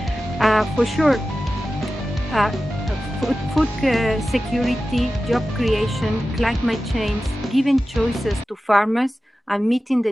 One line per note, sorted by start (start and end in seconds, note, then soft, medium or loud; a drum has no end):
0.07 0.20 F1 loud
0.07 0.23 F2 medium
0.07 0.24 C3 medium
0.07 0.24 F3 loud
0.07 0.43 F5 loud
0.07 kick loud
0.07 open hi-hat medium
0.17 snare soft
0.24 0.37 F1 loud
0.24 0.32 F2 medium
0.24 0.32 C3 medium
0.24 open hi-hat medium
0.33 0.40 F2 medium
0.33 0.41 C3 medium
0.41 0.54 G#1 medium
0.41 0.58 F2 medium
0.41 0.59 C3 loud
0.41 0.59 F3 loud
0.41 0.51 D#5 medium
0.41 snare loud
0.41 open hi-hat medium
0.52 0.77 G5 loud
0.58 0.71 G1 loud
0.58 0.67 G2 loud
0.58 0.67 D3 loud
0.58 0.67 G3 loud
0.58 snare medium
0.68 0.75 G2 medium
0.68 0.76 D3 medium
0.76 0.89 G1 loud
0.76 0.93 G2 medium
0.76 0.93 D3 loud
0.76 0.94 G3 medium
0.76 1.03 G#5 loud
0.76 crash loud
0.93 1.06 G1 medium
0.93 1.02 G2 medium
0.93 1.02 D3 medium
0.93 open hi-hat medium
1.03 1.10 G2 medium
1.03 1.11 D3 medium
1.03 1.31 G5 loud
1.11 1.24 G1 loud
1.11 1.28 G2 medium
1.11 1.28 D3 medium
1.11 snare loud
1.11 open hi-hat medium
1.28 1.41 G1 loud
1.28 1.36 G2 medium
1.28 1.36 D3 medium
1.28 1.66 B5 loud
1.28 open hi-hat medium
1.37 1.44 G2 medium
1.37 1.45 D3 medium
1.45 1.59 G1 loud
1.45 1.63 G2 loud
1.45 1.63 D3 loud
1.45 1.63 G3 loud
1.45 kick loud
1.45 open hi-hat loud
1.56 snare soft
1.63 1.76 G1 loud
1.63 1.72 G2 medium
1.63 1.72 D3 medium
1.63 1.83 G5 loud
1.63 open hi-hat medium
1.73 1.80 G2 medium
1.73 1.81 D3 medium
1.81 1.94 G1 loud
1.81 1.98 G2 loud
1.81 1.98 D3 loud
1.81 1.99 G3 loud
1.81 2.00 D#5 loud
1.81 snare loud
1.81 open hi-hat medium
1.99 2.12 G1 loud
1.99 2.07 G2 medium
1.99 2.06 D3 medium
1.99 2.16 D5 medium
1.99 open hi-hat medium
2.07 2.15 G2 medium
2.07 2.15 D3 medium
2.16 2.30 G1 loud
2.16 2.32 G2 loud
2.16 2.33 D3 medium
2.16 2.34 G3 loud
2.16 2.44 D5 loud
2.16 kick loud
2.16 open hi-hat medium
2.34 2.47 G1 medium
2.34 2.42 G2 medium
2.34 2.42 D3 medium
2.34 open hi-hat medium
2.43 2.50 G2 medium
2.43 2.51 D3 medium
2.43 2.71 D#5 loud
2.51 2.64 G1 loud
2.51 2.68 G2 medium
2.51 2.68 D3 medium
2.51 snare loud
2.51 open hi-hat loud
2.69 2.82 G1 medium
2.69 2.78 G2 medium
2.69 2.78 D3 medium
2.69 2.89 F5 medium
2.69 open hi-hat medium
2.79 2.86 G2 medium
2.79 2.86 D3 medium
2.87 3.00 G1 loud
2.87 3.04 G2 loud
2.87 3.03 D3 medium
2.87 3.04 G3 medium
2.87 3.24 G5 loud
2.87 kick loud
2.87 open hi-hat medium
3.04 3.17 G1 loud
3.04 3.13 G2 medium
3.04 3.12 D3 loud
3.04 open hi-hat medium
3.13 3.21 G2 medium
3.13 3.22 D3 medium
3.21 3.34 G1 loud
3.21 3.39 G2 medium
3.21 3.39 D3 medium
3.21 3.39 G3 loud
3.21 3.32 F5 loud
3.21 snare loud
3.33 3.56 G5 loud
3.39 3.51 G1 medium
3.39 3.48 G2 medium
3.39 3.48 D3 medium
3.39 open hi-hat medium
3.49 3.57 G2 medium
3.49 3.57 D3 medium
3.58 3.70 G#1 loud
3.58 3.74 G#2 loud
3.58 3.74 D#3 medium
3.58 3.75 G#3 loud
3.58 3.82 G#5 loud
3.58 kick loud
3.58 crash loud
3.74 3.87 G#1 loud
3.74 3.83 G#2 medium
3.74 3.83 D#3 medium
3.74 open hi-hat medium
3.84 3.91 G#2 medium
3.84 3.91 D#3 loud
3.84 4.11 G5 loud
3.91 4.04 G#1 loud
3.91 4.08 G#2 medium
3.91 4.08 D#3 medium
3.91 snare loud
3.91 open hi-hat medium
4.09 4.22 G#1 loud
4.09 4.18 G#2 medium
4.09 4.17 D#3 loud
4.09 4.46 G#5 loud
4.09 open hi-hat medium
4.19 4.26 G#2 medium
4.19 4.26 D#3 medium
4.27 4.40 G#1 loud
4.27 4.44 G#2 medium
4.27 4.43 D#3 medium
4.27 4.44 G#3 loud
4.27 kick loud
4.27 open hi-hat medium
4.44 4.57 G#1 loud
4.44 4.53 G#2 medium
4.44 4.52 D#3 loud
4.44 4.63 F5 medium
4.44 open hi-hat medium
4.53 4.61 G#2 medium
4.53 4.61 D#3 medium
4.62 4.74 G#1 loud
4.62 4.78 G#2 medium
4.62 4.78 D#3 loud
4.62 4.79 G#3 loud
4.62 4.81 D#5 medium
4.62 snare loud
4.79 4.92 G#1 medium
4.79 4.87 G#2 medium
4.79 4.87 D#3 medium
4.79 4.98 G#5 medium
4.79 open hi-hat medium
4.88 4.96 G#2 medium
4.88 4.96 D#3 medium
4.97 5.10 G#1 loud
4.97 5.13 G#2 loud
4.97 5.13 D#3 loud
4.97 5.14 G#3 loud
4.97 5.23 D#5 medium
4.97 kick loud
4.97 open hi-hat medium
5.15 5.27 G#1 medium
5.15 5.22 G#2 medium
5.15 5.22 D#3 medium
5.15 kick medium
5.15 open hi-hat medium
5.23 5.31 G#2 medium
5.23 5.31 D#3 medium
5.23 5.49 D#5 loud
5.31 5.44 G#1 loud
5.31 5.48 G#2 medium
5.31 5.48 D#3 medium
5.31 snare loud
5.31 open hi-hat medium
5.48 5.61 G#1 loud
5.48 5.58 G#2 medium
5.48 5.58 D#3 medium
5.48 5.68 D5 medium
5.48 open hi-hat medium
5.59 5.66 G#2 medium
5.59 5.67 D#3 medium
5.67 5.80 G#1 medium
5.67 5.84 G#2 medium
5.67 5.83 D#3 medium
5.67 5.85 G#3 loud
5.67 6.03 C5 medium
5.67 kick loud
5.67 high tom medium
5.83 5.96 G#1 loud
5.83 5.93 G#2 medium
5.83 5.92 D#3 medium
5.83 mid tom medium
5.94 6.01 G#2 medium
5.94 6.02 D#3 medium
6.01 6.14 G#1 medium
6.01 6.19 G#2 medium
6.01 6.19 D#3 loud
6.01 6.19 G#3 loud
6.01 mid tom loud
6.19 6.32 D2 medium
6.19 6.28 G#2 medium
6.19 6.27 D#3 medium
6.19 floor tom loud
6.29 6.37 G#2 medium
6.29 6.37 D#3 medium
6.38 6.54 C1 loud
6.38 6.54 C2 loud
6.38 6.55 G2 loud
6.38 6.54 C3 loud
6.38 kick loud
6.38 crash medium
6.55 6.71 F1 loud
6.55 6.72 F2 medium
6.55 6.72 C3 loud
6.55 6.72 F3 loud
6.55 kick loud
6.72 6.89 C1 medium
6.72 6.87 C2 medium
6.72 6.87 G2 medium
6.72 snare loud
6.72 crash medium
6.90 7.06 G1 loud
6.90 7.06 G2 medium
6.90 7.07 D3 medium
6.90 7.07 G3 loud
6.90 kick loud
7.07 7.24 C1 loud
7.07 7.24 C2 medium
7.07 7.23 G2 loud
7.07 7.25 C3 loud
7.07 kick loud
7.07 crash medium
7.24 7.42 G1 loud
7.24 7.42 G2 loud
7.24 7.42 D3 loud
7.24 7.42 G3 loud
7.24 kick loud
7.43 snare loud
7.43 crash medium
7.78 kick loud
7.78 crash medium
7.94 8.12 D#1 loud
7.94 8.12 D#2 medium
7.94 8.12 A#2 loud
7.94 8.12 D#3 loud
7.94 kick loud
8.12 8.29 C1 medium
8.12 8.26 C2 medium
8.12 8.27 G2 medium
8.12 snare loud
8.12 crash medium
8.29 8.44 C1 loud
8.29 8.44 C2 medium
8.29 8.44 G2 loud
8.29 8.44 C3 loud
8.29 kick loud